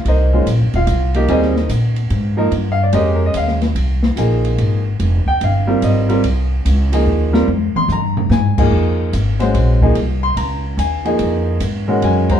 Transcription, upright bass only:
X:1
M:3/4
L:1/8
Q:"Swing" 1/4=145
K:Fm
V:1 name="Upright bass" clef=bass
C,,2 (3B,,, G,,, E,,, C,,2 | E,,2 B,,2 A,,2 | G,,2 F,,2 E,,2 | C,,2 B,,,2 A,,,2 |
F,,, z G,,,2 A,,,2 | C,,2 D,,2 E,,2 | F,, z G,,2 A,,2 | [K:Fphr] F,,2 A,,,2 B,,,2 |
C,,2 D,,2 E,,2 | F,,2 A,,2 G,,2 |]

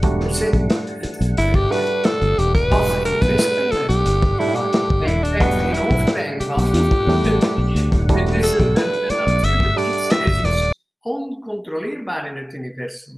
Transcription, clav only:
X:1
M:4/4
L:1/16
Q:1/4=89
K:Em
V:1 name="Clav"
[G,A,DF]4 z6 [G,A,DF]3 z3 | [G,A,DF]4 z6 [G,A,DG]3 z3 | [G,A,DF]4 z6 [F,G,A,DG]3 z3 | [G,A,DEF]4 z6 [G,A,DG]3 z3 |]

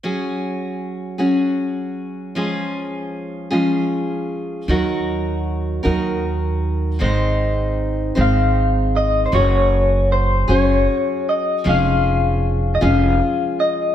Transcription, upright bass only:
X:1
M:6/8
L:1/8
Q:3/8=52
K:Gblyd
V:1 name="Upright bass" clef=bass
z6 | z6 | E,,3 E,,3 | A,,,3 A,,,3 |
G,,,3 G,,, z2 | F,,,3 F,,, z2 |]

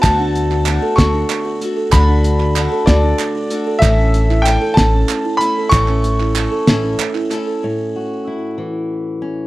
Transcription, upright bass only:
X:1
M:6/8
L:1/8
Q:3/8=63
K:Amix
V:1 name="Upright bass" clef=bass
D,,3 D,, z2 | D,,3 D,, z2 | A,,,3 A,,, z2 | A,,,3 A,,, z2 |
z6 |]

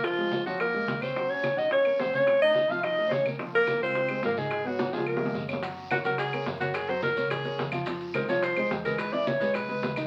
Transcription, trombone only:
X:1
M:4/4
L:1/16
Q:1/4=214
K:Gblyd
V:1 name="Trombone"
F,6 G,2 B,6 C2- | C2 D4 E2 D4 C2 D2- | D2 E4 F2 E3- E/2 C/2 D2 z2 | z2 B,4 C6 B,2 A,2- |
A,2 G,4 A,2 B,6 z2 | z16 | z16 | z16 |
z16 |]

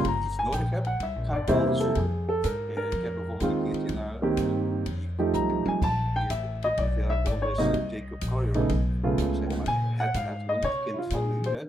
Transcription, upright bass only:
X:1
M:4/4
L:1/8
Q:"Swing" 1/4=125
K:Fphr
V:1 name="Upright bass" clef=bass
=G,,,2 B,,,2 (3C,, B,,, G,,, =E,,2 | F,,2 A,,2 F,,2 E,, z | C,,2 =G,,2 F,,2 C,, z | B,,,2 =A,,,2 =B,,,2 _A,,,2 |
C,,2 B,,,2 =B,,,2 ^C,,2 | B,,2 A,,2 C,2 B,,2 |]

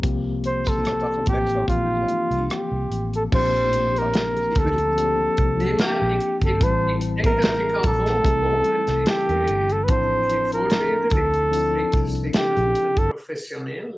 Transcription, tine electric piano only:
X:1
M:4/4
L:1/8
Q:"Swing 16ths" 1/4=73
K:Bblyd
V:1 name="Tine electric piano"
[F,B,CG]3 [F,B,CG] [E,F,B,CG]4 | [F,B,CDG]4 [F,B,CDG]4 | [E,G,CEa]4 [G,A,CEA]4 | [F,CDEa]4 [F,CDEA]4 |]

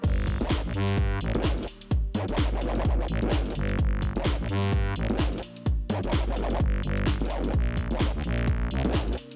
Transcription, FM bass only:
X:1
M:4/4
L:1/16
Q:"Swing 16ths" 1/4=128
K:Gm
V:1 name="FM bass" clef=bass
G,,,3 z2 B,,, G,,4 A,,, z4 z | z8 z2 A,,, z3 G,,,2 | G,,,3 z2 B,,, G,,4 A,,, z4 z | z8 G,,,2 G,,,3 z3 |
B,,,3 z2 D,, B,,,4 C,, z4 z |]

